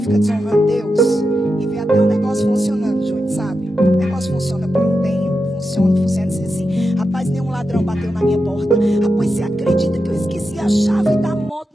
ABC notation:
X:1
M:4/4
L:1/8
Q:1/4=63
K:Ebdor
V:1 name="Felt piano"
z A B2 c4 | c2 d4 z2 | z A B2 c3 e |]
V:2 name="Felt piano" clef=bass
A,, E, C E, A,, A, C E, | G,, D, B, D, G,, E, B, D, | F,, C, A, C, F,, E, A, C, |]